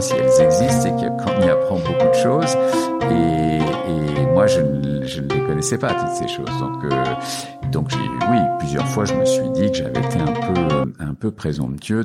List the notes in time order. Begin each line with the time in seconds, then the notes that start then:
Already playing: C3 C#4
0.10 C4
0.39 A#3
0.68 C3 A#3
1.27 C4
1.42 C#4
1.83 C3 C4
2.00 A#3
2.42 C4
2.72 E4
3.00 C3 A#3
3.60 A#3 C4
3.66 C4
3.73 C#4
4.08 C#4
4.15 C3 C4
5.30 C3 G4
5.89 F4
6.47 C3 E4
6.91 F4
7.05 C#4
7.63 C3
7.92 E4
8.21 F4
8.79 C3 C#4
9.08 C4
9.94 C3 A#3
10.03 A#3
10.12 A#3
10.19 A#3
10.26 A#3
10.35 A#3
10.42 A#3
10.55 C4
10.70 C#4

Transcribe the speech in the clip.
Si elles existent, c'est qu'on y apprend beaucoup de choses. Et, et moi, je ne, je ne, les connaissais pas toutes ces choses. Donc, euh, donc oui, plusieurs fois, je me suis dit que j'avais été un peu, un peu présomptueux